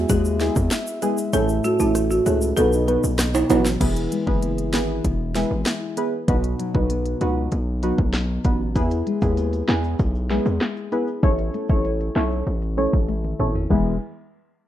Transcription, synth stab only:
0.40 0.57 G#3 medium
0.40 0.57 B3 medium
0.40 0.57 E4 medium
0.40 0.57 G#4 medium
1.02 1.18 G#3 medium
1.02 1.18 B3 medium
1.02 1.18 E4 medium
1.02 1.19 G#4 medium
1.33 1.76 A3 loud
1.33 1.76 C#4 medium
1.33 1.76 E4 medium
1.33 1.76 A4 loud
1.79 2.22 A3 medium
1.79 2.22 C#4 medium
1.79 2.22 E4 medium
1.79 2.22 A4 medium
2.26 2.54 A3 medium
2.26 2.54 C#4 medium
2.26 2.55 E4 medium
2.26 2.55 A4 medium
2.57 2.85 B3 medium
2.57 2.85 D#4 medium
2.57 2.86 F#4 medium
2.57 2.86 B4 loud
2.88 3.04 B3 medium
2.88 3.04 D#4 medium
2.88 3.04 F#4 medium
2.88 3.04 B4 medium
3.49 3.66 B3 medium
3.49 3.66 D#4 medium
3.49 3.66 F#4 medium
3.49 3.66 B4 medium
3.80 4.23 B3 medium
3.80 4.23 E4 medium
3.80 4.23 G#4 medium
3.80 4.24 B4 loud
4.27 4.70 B3 medium
4.27 4.70 E4 medium
4.27 4.70 G#4 medium
4.27 4.70 B4 medium
4.73 5.02 B3 medium
4.73 5.02 E4 medium
4.73 5.02 G#4 medium
4.73 5.02 B4 medium
5.35 5.51 B3 medium
5.35 5.51 E4 medium
5.35 5.52 G#4 medium
5.35 5.52 B4 medium
5.97 6.13 B3 medium
5.97 6.13 E4 medium
5.97 6.13 G#4 medium
5.97 6.13 B4 medium
6.28 6.71 B3 medium
6.28 6.71 D#4 medium
6.28 6.71 F#4 medium
6.28 6.71 B4 loud
6.74 7.17 B3 medium
6.74 7.17 D#4 medium
6.74 7.17 F#4 medium
6.74 7.18 B4 medium
7.21 7.49 B3 medium
7.21 7.49 D#4 medium
7.21 7.50 F#4 medium
7.21 7.50 B4 medium
7.83 7.99 B3 medium
7.83 7.99 D#4 medium
7.83 7.99 F#4 medium
7.83 7.99 B4 medium
8.45 8.61 B3 medium
8.45 8.61 D#4 medium
8.45 8.61 F#4 medium
8.45 8.61 B4 medium
8.76 9.18 B3 medium
8.76 9.18 E4 medium
8.76 9.18 G#4 medium
8.76 9.19 B4 loud
9.22 9.65 B3 medium
9.22 9.65 E4 medium
9.22 9.65 G#4 medium
9.22 9.65 B4 medium
9.68 9.97 B3 medium
9.68 9.97 E4 medium
9.68 9.97 G#4 medium
9.68 9.97 B4 medium
10.30 10.46 B3 medium
10.30 10.46 E4 medium
10.30 10.46 G#4 medium
10.30 10.46 B4 medium
10.92 11.08 B3 medium
10.92 11.08 E4 medium
10.92 11.08 G#4 medium
10.92 11.08 B4 medium
11.23 11.66 C#4 loud
11.23 11.66 E4 medium
11.23 11.66 A4 medium
11.23 11.66 C#5 loud
11.69 12.12 C#4 medium
11.69 12.12 E4 medium
11.69 12.12 A4 medium
11.69 12.12 C#5 medium
12.16 12.44 C#4 medium
12.16 12.44 E4 medium
12.16 12.44 A4 medium
12.16 12.44 C#5 medium
12.77 12.93 C#4 medium
12.77 12.94 E4 medium
12.77 12.94 A4 medium
12.77 12.94 C#5 medium
13.39 13.55 C#4 medium
13.39 13.56 E4 medium
13.39 13.56 A4 medium
13.39 13.56 C#5 medium
13.70 13.93 B3 medium
13.70 13.93 E4 medium
13.70 13.94 G#4 medium
13.70 13.94 B4 medium

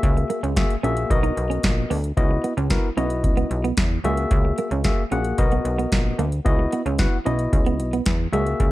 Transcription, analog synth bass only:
0.03 0.25 C#2 loud
0.43 0.65 C#2 medium
0.84 1.05 A#1 medium
1.10 1.32 B1 loud
1.37 1.59 B1 loud
1.64 1.85 A#1 loud
1.91 2.12 D2 medium
2.17 2.39 C#2 loud
2.57 2.79 C#2 loud
2.97 3.25 B1 medium
3.24 3.46 C#2 loud
3.51 3.73 B1 loud
3.78 3.99 E2 medium
4.04 4.26 C#2 loud
4.31 4.53 C#2 loud
4.71 4.93 C#2 medium
5.12 5.33 A#1 medium
5.39 5.60 B1 loud
5.65 5.87 B1 loud
5.92 6.14 A#1 medium
6.19 6.40 D2 medium
6.46 6.67 C#2 loud
6.86 7.08 C#2 loud
7.26 7.48 B1 medium
7.53 7.81 C#2 loud
7.79 8.01 B1 loud
8.06 8.28 E2 medium
8.32 8.54 C#2 medium
8.60 8.71 C#2 loud

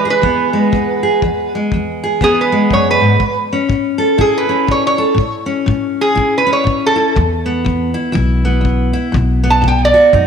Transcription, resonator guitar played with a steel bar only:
0.10 1.53 B4 medium
2.24 2.39 G#4 loud
2.41 2.71 B4 medium
2.73 2.88 C#5 medium
2.91 3.37 B4 medium
4.21 4.36 G#4 medium
4.38 4.69 B4 medium
4.71 4.86 C#5 medium
4.87 5.34 C#5 medium
6.01 6.33 G#4 loud
6.38 6.52 B4 medium
6.53 6.84 C#5 medium
6.86 7.17 A4 loud
9.50 9.65 A5 medium
9.68 9.82 G5 medium
9.85 10.26 D5 loud

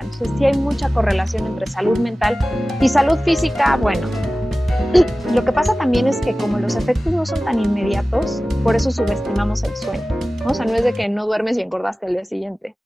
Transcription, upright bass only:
0.00 0.23 A1 medium
0.24 0.52 C#2 medium
0.52 0.80 C2 medium
0.81 1.09 C#2 medium
1.09 1.37 D#2 medium
1.38 1.65 C2 medium
1.66 1.94 C3 medium
1.95 2.23 B2 medium
2.23 2.51 G#2 medium
2.52 2.80 A#2 medium
2.81 3.08 D#2 medium
3.09 3.37 C#2 medium
3.37 3.53 A#1 medium
3.55 muted upright bass stroke soft
3.65 3.82 F#1 medium
3.83 muted upright bass stroke soft
3.94 4.22 G#1 medium
4.23 4.32 B1 medium
4.32 4.41 A1 medium
4.42 4.51 F#1 medium
4.51 4.79 C2 medium
4.79 4.89 E2 medium
4.89 4.98 D#2 medium
4.99 5.07 B1 medium
5.08 5.24 B1 medium
5.25 muted upright bass stroke soft
5.37 5.48 D#2 medium
5.46 5.55 B1 medium
5.56 5.65 G#1 medium
5.65 5.93 F#2 medium
5.94 6.21 A2 medium
6.22 6.50 B2 medium
6.51 6.78 A#2 medium
6.79 7.07 D3 medium
7.07 7.35 G2 medium
7.35 7.52 F2 medium
7.53 muted upright bass stroke soft
7.64 7.81 D#2 medium
7.83 muted upright bass stroke soft
7.93 8.21 C2 medium
8.22 8.49 A#1 medium
8.50 8.78 C#2 medium
8.79 9.07 D#2 medium
9.08 9.24 A#1 medium
9.25 muted upright bass stroke soft
9.36 9.64 G#1 medium
9.64 9.92 C2 medium
9.93 10.20 D2 medium
10.21 10.49 D#2 medium
10.49 10.66 F2 medium
10.67 muted upright bass stroke soft
10.78 11.04 G#2 medium

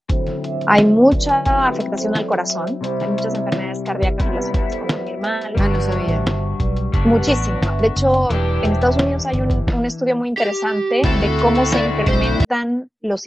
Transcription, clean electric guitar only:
0.09 1.45 D3 medium
0.09 1.45 F#3 medium
0.09 1.47 C4 medium
0.09 1.47 E4 medium
1.46 1.80 D3 medium
1.46 1.80 F#3 medium
1.46 1.79 C4 medium
1.46 1.78 E4 medium
1.79 2.82 F#3 soft
1.79 4.20 C4 soft
1.79 2.84 E4 medium
2.81 4.17 C3 medium
2.81 4.19 G3 medium
2.85 4.20 E4 medium
4.19 4.54 C3 medium
4.19 4.54 G3 medium
4.19 4.54 B3 medium
4.19 4.53 E4 medium
4.54 5.54 G3 soft
4.54 6.93 B3 medium
4.54 5.57 E4 medium
5.55 6.92 G3 medium
5.55 6.94 D4 medium
5.59 6.93 F#4 medium
6.92 7.27 G3 medium
6.92 7.28 B3 medium
6.92 7.28 D4 medium
6.92 7.27 F#4 medium
7.28 10.19 B3 soft
7.28 8.32 D4 soft
7.28 8.31 F#4 medium
8.30 10.19 E3 medium
8.30 10.19 D4 medium
8.30 9.69 G4 medium
11.04 11.21 D3 medium
11.04 11.21 C4 medium
11.04 11.21 E4 medium
11.04 11.19 F#4 medium
11.20 11.56 C4 soft
11.20 11.55 E4 medium
11.20 11.53 F#4 medium
11.55 11.70 C4 soft
11.55 11.71 E4 soft
11.55 11.71 F#4 medium
11.71 12.04 D3 medium
11.71 12.05 C4 medium
11.71 12.06 E4 medium
11.71 12.06 F#4 medium
12.05 12.45 D3 medium
12.05 12.45 C4 medium
12.05 12.45 E4 medium
12.05 12.45 F#4 medium

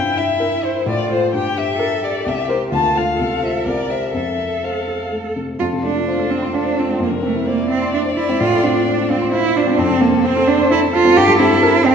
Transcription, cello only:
0.00 0.89 E4 medium
0.87 1.33 F4 medium
1.33 1.78 G4 medium
1.78 2.24 A4 medium
2.24 2.70 G4 medium
2.70 3.17 F4 soft
3.18 3.67 A4 soft
3.65 4.14 A#4 soft
4.15 5.35 A4 soft
5.60 5.68 F4 medium
5.83 6.31 D4 medium
6.30 6.55 C4 medium
6.54 6.81 D4 medium
6.79 7.02 C4 medium
7.02 7.10 A#3 medium
7.24 7.47 A3 medium
7.47 7.69 A#3 medium
7.70 7.93 C4 medium
7.93 8.01 D4 medium
8.16 8.41 E4 medium
8.40 8.65 F4 medium
8.64 9.12 D4 medium
9.10 9.31 C4 medium
9.32 9.58 E4 medium
9.56 9.79 D4 medium
9.78 10.02 C4 medium
10.01 10.27 A#3 medium
10.25 10.49 C4 medium
10.47 10.70 D4 medium
10.71 10.79 E4 medium
10.94 11.18 F4 medium
11.17 11.38 G4 loud
11.38 11.86 E4 medium
11.85 11.95 C4 loud

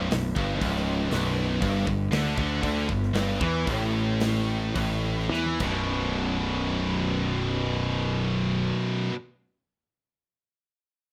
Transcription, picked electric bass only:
0.10 0.34 B0 medium
0.37 0.60 G1 loud
0.62 1.08 C#1 medium
1.12 1.58 B0 medium
1.62 1.85 G1 loud
1.87 2.10 G1 medium
2.12 2.35 D2 medium
2.38 2.61 D2 loud
2.63 2.86 D2 loud
2.89 3.13 G1 medium
3.13 3.38 G1 loud
3.41 3.65 E2 loud
3.67 4.71 A1 loud
4.76 5.28 A1 medium
5.31 5.57 E2 medium
5.61 8.71 B0 loud

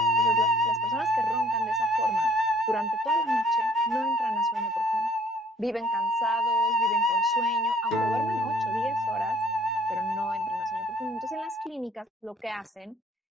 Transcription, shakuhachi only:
0.00 1.00 A#5 loud
0.99 3.05 A5 medium
3.06 3.25 A#5 medium
3.26 3.43 A5 medium
3.43 3.61 A#5 medium
3.59 3.73 A5 medium
3.74 3.89 A#5 medium
3.89 4.03 A5 medium
4.02 4.19 A#5 medium
4.18 4.35 A5 medium
4.34 4.53 A#5 medium
4.54 4.67 A#5 medium
4.67 5.44 A5 medium
5.80 7.93 A#5 medium
7.92 11.67 A5 medium

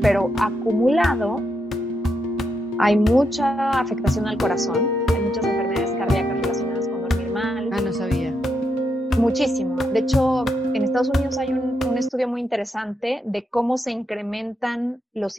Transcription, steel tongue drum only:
0.02 0.21 A#3 medium
0.20 0.36 F4 medium
0.35 0.70 A#3 medium
0.70 0.89 F4 medium
0.88 1.04 A#3 medium
1.04 1.38 F4 medium
1.37 1.72 A#3 medium
1.72 1.90 F4 medium
1.90 2.03 A#3 medium
2.05 2.24 A#3 medium
2.24 2.39 F4 medium
2.38 2.72 A#3 medium
2.72 2.91 F4 medium
2.91 3.06 A#3 medium
3.06 3.40 F4 medium
3.40 3.74 A#3 medium
3.73 3.92 F4 medium
3.92 4.05 A#3 medium
4.06 4.41 A#3 medium
4.06 6.06 C4 medium
4.41 4.60 A#4 medium
4.59 4.75 A#3 medium
4.74 5.08 A#4 medium
5.08 5.27 A#3 medium
5.26 5.42 A#4 medium
5.42 5.76 A#3 medium
5.75 5.94 A#4 medium
5.94 6.07 A#3 medium
6.09 6.43 A#3 medium
6.09 8.07 C4 medium
6.42 6.61 A#4 medium
6.61 6.76 A#3 medium
6.76 7.10 A#4 medium
7.10 7.29 A#3 medium
7.28 7.44 A#4 medium
7.43 7.77 A#3 medium
7.77 7.96 A#4 medium
7.95 8.11 A#3 medium
8.11 8.45 C4 medium
8.44 8.63 C5 medium
8.62 8.78 C4 medium
8.77 9.12 C5 medium
9.10 9.30 C4 medium
9.30 9.46 C5 medium
9.45 9.79 C4 medium
9.78 9.97 C5 medium
9.98 10.11 C4 medium
10.12 10.63 C4 medium
10.46 10.65 C5 medium
10.64 10.80 C4 medium
10.81 11.14 C5 medium
11.14 11.33 C4 medium
11.32 11.48 C5 medium
11.48 11.82 C4 medium
11.81 12.00 C5 medium
12.00 12.09 C4 medium

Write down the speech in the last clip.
pero acumulado hay mucha afectación al corazón, hay muchas enfermedades cardíacas relacionadas con dormir mal. Ah, no sabía. Muchísimo. De hecho, en Estados Unidos hay un, estudio muy interesante de cómo se incrementan los